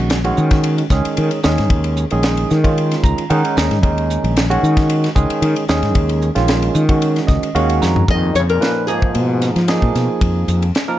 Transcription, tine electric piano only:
Already playing: D#3 G#3 C#4 F#4
0.24 D#3 G#3 C#4 F#4
0.91 D#3 G#3 C#4 G#4
1.44 D#3 G#3 C#4 G#4
2.11 D#3 G#3 C#4 G#4
2.64 D#3 G#3 C#4 F4
3.04 A#5
3.30 D#3 G#3 C#4 D#4 F#5
3.58 D#5
3.83 D#3 G#3 C#4 D#4
4.50 D#3 G#3 C#4 F#4
5.15 D#3 G#3 C#4 G#4
5.69 D#3 G#3 C#4 G#4
6.35 D#3 G#3 C#4 F4
6.89 D#3 G#3 C#4 F#4
7.27 D#5
7.54 D#3 G#3 C#4 F#4 F5
7.81 A#5
8.08 F3 A#3 D#4 G#4
8.61 F3 A#3 D#4 B4
8.88 F3 A#3 D#4 G#4
9.68 F3 A#3 D#4 G#4
10.88 F3 A#3 D#4 A#4

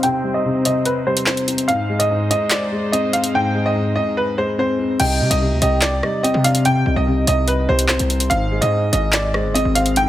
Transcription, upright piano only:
0.03 G5
0.34 D#5
0.66 D#5
0.86 B4
1.07 C5
1.27 C5
1.68 F5
1.99 D#5
2.31 D#5
2.51 D5
2.92 D#5
3.13 F5
3.35 G5
3.66 D#5
3.96 D#5
4.17 B4
4.38 C5
4.59 C5
5.00 G5
5.31 D#5
5.62 D#5
5.82 D5
6.23 D#5
6.44 F5
6.65 G5
6.96 D#5
7.28 D#5
7.48 B4
7.69 C5
7.89 C5
8.30 F5
8.61 D#5
8.93 D#5
9.14 D5
9.54 D#5
9.75 F5
9.97 G5

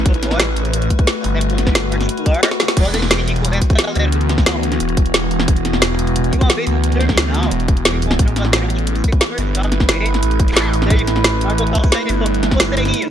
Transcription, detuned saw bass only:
0.06 A1
1.24 G1
2.77 E1
3.95 D2
4.80 E1
5.48 E1
6.67 D2
7.51 E1
7.68 E1
8.19 A1
9.38 G1
10.23 A1
10.90 A1
12.09 G1

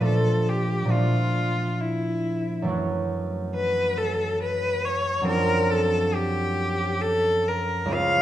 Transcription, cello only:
0.05 A4
0.49 G4
0.92 F4
1.81 E4
3.56 B4
3.98 A4
4.43 B4
4.85 C#5
5.27 A#4
5.70 A4
6.14 G4
7.01 A4
7.48 A#4
7.93 F5

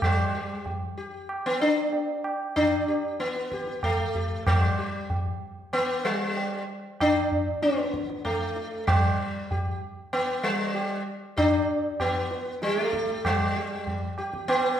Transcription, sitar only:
0.04 G3
0.35 G4
0.98 G4
1.46 B3
1.61 D4
2.56 D4
2.88 G4
3.20 B3
3.53 G4
3.84 A3
4.15 G4
4.47 G3
4.78 G4
5.73 B3
6.05 G3
7.01 D4
7.63 B3
8.25 A3
8.87 G3
9.52 G4
10.13 B3
10.43 G3
10.74 G4
11.37 D4 G4
12.00 B3 G4
12.62 G3 G4
12.82 A3
12.94 G4
13.26 G3
13.56 G4
14.18 G4
14.48 B3

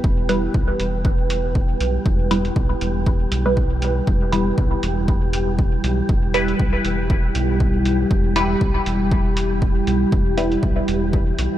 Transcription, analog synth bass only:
0.04 E1
0.54 B1
0.80 E1
1.80 B1
2.06 E1
2.56 B1
2.81 E1
3.32 B1
4.07 E1
4.58 B1
4.83 E1
5.84 B1
6.09 E1
6.60 B1
6.85 E1
7.35 B1
8.11 E1
8.61 B1
8.86 E1
9.87 B1
10.12 E1
10.63 B1
10.88 E1
11.38 B1

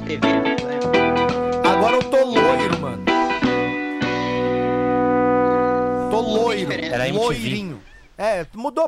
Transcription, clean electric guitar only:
0.23 C#4 E4 A4
0.45 C#4 E4 A4
0.94 E4 G4 B4
1.16 E4 G4 B4
1.64 E4 G4 B4
1.87 E4 G4 B4
2.36 E4 G4 B4
2.59 E4 G4 B4
3.07 E4 G4 B4
3.30 E4 G4 B4
3.42 D4 F#4
3.47 B4
4.01 D4 F#4
4.06 B4

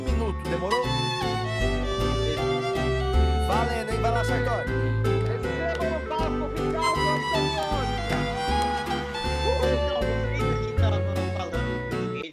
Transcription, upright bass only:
0.07 D2
0.84 B1
1.21 A1
1.59 G1
1.98 A1
2.36 B1
2.75 C2
3.14 D2
3.90 A1
4.67 A1
5.42 D2
6.19 G1
6.95 D2
7.71 G#1
8.47 D2
9.24 D2
10.01 A1
10.77 F#2
11.53 B1

